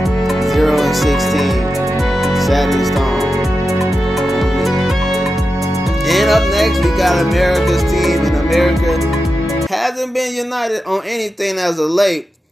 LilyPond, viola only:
\new Staff \with { instrumentName = "Viola" } { \time 4/4 \key fis \minor \tempo 4 = 124 a'4. b'8 cis''4 r4 | b'4 a'4 gis'4 fis'4 | a'4. b'8 cis''4 r4 | cis''2 b'4 r8 a'8 |
gis'4 r2. | }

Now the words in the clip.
0 and 16. Sad in stone. On me. And up next, we got America's team, and America hasn't been united on anything as of late.